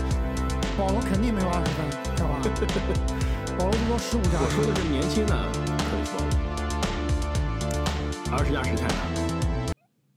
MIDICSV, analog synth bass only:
0, 0, Header, 1, 2, 480
1, 0, Start_track
1, 0, Tempo, 517241
1, 99, Time_signature, 4, 2, 24, 8
1, 9025, End_track
2, 0, Start_track
2, 0, Title_t, "Analog synth bass"
2, 0, Program_c, 0, 38
2, 100, Note_on_c, 0, 36, 106
2, 210, Note_off_c, 0, 36, 0
2, 220, Note_on_c, 0, 36, 75
2, 330, Note_off_c, 0, 36, 0
2, 340, Note_on_c, 0, 36, 96
2, 450, Note_off_c, 0, 36, 0
2, 460, Note_on_c, 0, 36, 78
2, 570, Note_off_c, 0, 36, 0
2, 580, Note_on_c, 0, 31, 101
2, 690, Note_off_c, 0, 31, 0
2, 699, Note_on_c, 0, 36, 71
2, 810, Note_off_c, 0, 36, 0
2, 819, Note_on_c, 0, 36, 97
2, 929, Note_off_c, 0, 36, 0
2, 939, Note_on_c, 0, 36, 80
2, 1049, Note_off_c, 0, 36, 0
2, 1060, Note_on_c, 0, 36, 101
2, 1170, Note_off_c, 0, 36, 0
2, 1179, Note_on_c, 0, 31, 75
2, 1290, Note_off_c, 0, 31, 0
2, 1300, Note_on_c, 0, 36, 90
2, 1410, Note_off_c, 0, 36, 0
2, 1420, Note_on_c, 0, 36, 76
2, 1530, Note_off_c, 0, 36, 0
2, 1539, Note_on_c, 0, 36, 101
2, 1650, Note_off_c, 0, 36, 0
2, 1659, Note_on_c, 0, 36, 77
2, 1770, Note_off_c, 0, 36, 0
2, 1899, Note_on_c, 0, 36, 78
2, 2009, Note_off_c, 0, 36, 0
2, 2020, Note_on_c, 0, 36, 101
2, 2130, Note_off_c, 0, 36, 0
2, 2139, Note_on_c, 0, 36, 73
2, 2249, Note_off_c, 0, 36, 0
2, 2258, Note_on_c, 0, 36, 95
2, 2369, Note_off_c, 0, 36, 0
2, 2378, Note_on_c, 0, 36, 81
2, 2489, Note_off_c, 0, 36, 0
2, 2497, Note_on_c, 0, 31, 100
2, 2609, Note_off_c, 0, 31, 0
2, 2618, Note_on_c, 0, 36, 73
2, 2729, Note_off_c, 0, 36, 0
2, 2739, Note_on_c, 0, 36, 95
2, 2850, Note_off_c, 0, 36, 0
2, 2859, Note_on_c, 0, 36, 79
2, 2969, Note_off_c, 0, 36, 0
2, 2980, Note_on_c, 0, 36, 105
2, 3090, Note_off_c, 0, 36, 0
2, 3099, Note_on_c, 0, 31, 76
2, 3209, Note_off_c, 0, 31, 0
2, 3220, Note_on_c, 0, 36, 89
2, 3330, Note_off_c, 0, 36, 0
2, 3339, Note_on_c, 0, 36, 78
2, 3450, Note_off_c, 0, 36, 0
2, 3459, Note_on_c, 0, 36, 102
2, 3569, Note_off_c, 0, 36, 0
2, 3579, Note_on_c, 0, 36, 74
2, 3690, Note_off_c, 0, 36, 0
2, 3819, Note_on_c, 0, 36, 83
2, 3930, Note_off_c, 0, 36, 0
2, 3941, Note_on_c, 0, 38, 102
2, 4050, Note_off_c, 0, 38, 0
2, 4060, Note_on_c, 0, 38, 79
2, 4170, Note_off_c, 0, 38, 0
2, 4180, Note_on_c, 0, 38, 96
2, 4290, Note_off_c, 0, 38, 0
2, 4301, Note_on_c, 0, 38, 83
2, 4410, Note_off_c, 0, 38, 0
2, 4420, Note_on_c, 0, 26, 107
2, 4530, Note_off_c, 0, 26, 0
2, 4540, Note_on_c, 0, 38, 77
2, 4650, Note_off_c, 0, 38, 0
2, 4661, Note_on_c, 0, 38, 93
2, 4771, Note_off_c, 0, 38, 0
2, 4780, Note_on_c, 0, 38, 80
2, 4890, Note_off_c, 0, 38, 0
2, 4901, Note_on_c, 0, 38, 104
2, 5010, Note_off_c, 0, 38, 0
2, 5020, Note_on_c, 0, 33, 80
2, 5130, Note_off_c, 0, 33, 0
2, 5140, Note_on_c, 0, 38, 92
2, 5250, Note_off_c, 0, 38, 0
2, 5261, Note_on_c, 0, 38, 78
2, 5370, Note_off_c, 0, 38, 0
2, 5381, Note_on_c, 0, 38, 105
2, 5491, Note_off_c, 0, 38, 0
2, 5500, Note_on_c, 0, 38, 75
2, 5610, Note_off_c, 0, 38, 0
2, 5740, Note_on_c, 0, 38, 83
2, 5850, Note_off_c, 0, 38, 0
2, 5861, Note_on_c, 0, 38, 100
2, 5971, Note_off_c, 0, 38, 0
2, 5980, Note_on_c, 0, 38, 73
2, 6090, Note_off_c, 0, 38, 0
2, 6099, Note_on_c, 0, 38, 95
2, 6209, Note_off_c, 0, 38, 0
2, 6219, Note_on_c, 0, 38, 82
2, 6329, Note_off_c, 0, 38, 0
2, 6340, Note_on_c, 0, 26, 102
2, 6450, Note_off_c, 0, 26, 0
2, 6461, Note_on_c, 0, 38, 76
2, 6571, Note_off_c, 0, 38, 0
2, 6580, Note_on_c, 0, 38, 95
2, 6690, Note_off_c, 0, 38, 0
2, 6700, Note_on_c, 0, 38, 84
2, 6810, Note_off_c, 0, 38, 0
2, 6821, Note_on_c, 0, 38, 103
2, 6930, Note_off_c, 0, 38, 0
2, 6940, Note_on_c, 0, 33, 78
2, 7050, Note_off_c, 0, 33, 0
2, 7059, Note_on_c, 0, 38, 96
2, 7169, Note_off_c, 0, 38, 0
2, 7179, Note_on_c, 0, 38, 84
2, 7289, Note_off_c, 0, 38, 0
2, 7299, Note_on_c, 0, 38, 102
2, 7409, Note_off_c, 0, 38, 0
2, 7419, Note_on_c, 0, 38, 78
2, 7530, Note_off_c, 0, 38, 0
2, 7659, Note_on_c, 0, 38, 84
2, 7769, Note_off_c, 0, 38, 0
2, 7780, Note_on_c, 0, 40, 105
2, 7890, Note_off_c, 0, 40, 0
2, 7900, Note_on_c, 0, 40, 75
2, 8010, Note_off_c, 0, 40, 0
2, 8020, Note_on_c, 0, 40, 93
2, 8130, Note_off_c, 0, 40, 0
2, 8139, Note_on_c, 0, 40, 82
2, 8250, Note_off_c, 0, 40, 0
2, 8260, Note_on_c, 0, 28, 105
2, 8370, Note_off_c, 0, 28, 0
2, 8379, Note_on_c, 0, 40, 78
2, 8490, Note_off_c, 0, 40, 0
2, 8499, Note_on_c, 0, 40, 98
2, 8609, Note_off_c, 0, 40, 0
2, 8618, Note_on_c, 0, 40, 82
2, 8729, Note_off_c, 0, 40, 0
2, 8741, Note_on_c, 0, 40, 101
2, 8850, Note_off_c, 0, 40, 0
2, 8858, Note_on_c, 0, 35, 76
2, 8969, Note_off_c, 0, 35, 0
2, 8979, Note_on_c, 0, 40, 92
2, 9025, Note_off_c, 0, 40, 0
2, 9025, End_track
0, 0, End_of_file